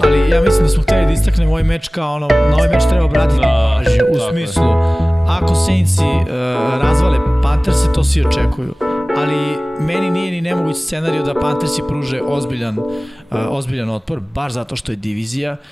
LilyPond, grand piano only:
\new Staff \with { instrumentName = "Grand piano" } { \time 4/4 \key b \dorian \tempo 4 = 106 <cis' fis' a'>16 r8 <cis' fis' a'>16 r8 <cis' fis' a'>16 r2 r16 | <b d' a'>16 r8 <b d' a'>16 r8 <b d' a'>16 r2 r16 | <b e' gis'>4. <b e' gis'>8 r8 <b e' gis'>16 r8. <b e' gis'>16 r16 | <b d' a'>4. <b d' a'>8 r8 <b d' a'>16 r8. <b d' a'>16 r16 |
<cis' fis' a'>4. <cis' fis' a'>8 r8 <cis' fis' a'>16 r8. <cis' fis' a'>16 r16 | <b d' a'>4. <b d' a'>8 r8 <b d' a'>16 r8. <b d' a'>16 r16 | }